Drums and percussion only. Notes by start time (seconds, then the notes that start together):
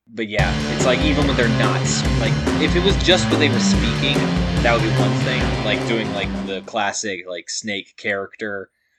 0.39 kick, crash
0.60 crash
0.80 snare, clap, crash
1.01 kick, crash
1.22 kick, crash
1.43 crash
1.63 snare, clap, crash
1.74 snare
1.85 crash
2.05 kick, crash
2.16 snare
2.26 crash
2.47 snare, clap, crash
2.68 kick, crash
2.90 kick, crash
3.11 crash
3.32 snare, clap, crash
3.53 crash
3.74 kick, crash
3.95 crash
4.15 snare, clap, crash
4.36 kick, crash
4.57 kick, crash
4.79 crash
4.98 snare, clap, crash
5.21 crash
5.41 kick, snare
5.52 snare
5.73 snare
5.82 snare, clap
6.03 snare
6.14 snare
6.24 kick
6.34 snare
6.45 snare
6.65 snare, clap
6.76 snare
6.86 snare
6.97 snare